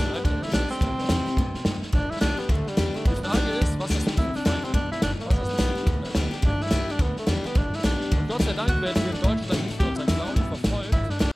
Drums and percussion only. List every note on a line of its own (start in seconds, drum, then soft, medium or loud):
0.14 snare soft
0.24 kick loud
0.24 snare soft
0.42 snare soft
0.48 snare soft
0.54 snare loud
0.54 hi-hat pedal medium
0.71 snare soft
0.81 kick loud
0.81 snare soft
0.98 snare soft
1.04 snare soft
1.09 snare loud
1.09 hi-hat pedal loud
1.26 snare soft
1.37 kick loud
1.37 snare soft
1.54 snare soft
1.65 snare loud
1.65 hi-hat pedal medium
1.82 snare soft
1.93 kick loud
1.93 snare soft
2.11 snare soft
2.16 snare soft
2.21 snare loud
2.21 hi-hat pedal medium
2.38 snare soft
2.49 kick loud
2.49 snare soft
2.67 snare soft
2.77 snare loud
2.77 hi-hat pedal medium
2.95 snare soft
3.05 kick loud
3.05 snare soft
3.23 snare soft
3.28 snare soft
3.34 snare loud
3.34 hi-hat pedal medium
3.51 snare soft
3.62 kick loud
3.62 snare soft
3.79 snare soft
3.84 snare soft
3.90 snare medium
3.90 hi-hat pedal medium
4.07 snare loud
4.17 kick loud
4.17 snare soft
4.35 snare soft
4.46 snare loud
4.46 hi-hat pedal medium
4.63 snare soft
4.74 kick loud
4.74 snare soft
4.91 snare soft
5.02 snare loud
5.02 hi-hat pedal medium
5.19 snare soft
5.30 kick loud
5.30 snare soft
5.48 snare soft
5.53 snare soft
5.59 snare loud
5.59 hi-hat pedal medium
5.76 snare soft
5.87 kick loud
5.87 snare soft
6.04 snare soft
6.09 snare soft
6.15 snare loud
6.15 hi-hat pedal medium
6.32 snare soft
6.43 kick loud
6.43 snare soft
6.61 snare soft
6.66 snare soft
6.71 snare loud
6.71 hi-hat pedal medium
6.88 snare soft
6.99 kick loud
6.99 snare soft
7.16 snare soft
7.27 snare loud
7.27 hi-hat pedal medium
7.45 snare soft
7.55 kick loud
7.55 snare soft
7.73 snare soft
7.79 snare soft
7.84 snare loud
7.84 hi-hat pedal medium
8.01 snare soft
8.12 kick loud
8.12 snare soft
8.29 snare soft
8.40 snare loud
8.40 hi-hat pedal medium
8.57 snare soft
8.68 kick loud
8.68 snare soft
8.85 snare soft
8.91 snare soft
8.96 snare loud
8.96 hi-hat pedal medium
9.13 snare soft
9.24 kick loud
9.24 snare soft
9.42 snare soft
9.46 snare soft
9.52 snare loud
9.52 hi-hat pedal medium
9.69 snare soft
9.80 kick loud
9.80 snare soft
9.97 snare soft
10.08 snare loud
10.08 hi-hat pedal medium
10.25 snare soft
10.36 kick loud
10.36 snare soft
10.53 snare soft
10.64 snare loud
10.64 hi-hat pedal medium
10.82 snare soft
10.92 kick loud
10.92 snare soft
11.10 snare soft
11.20 snare loud
11.20 hi-hat pedal medium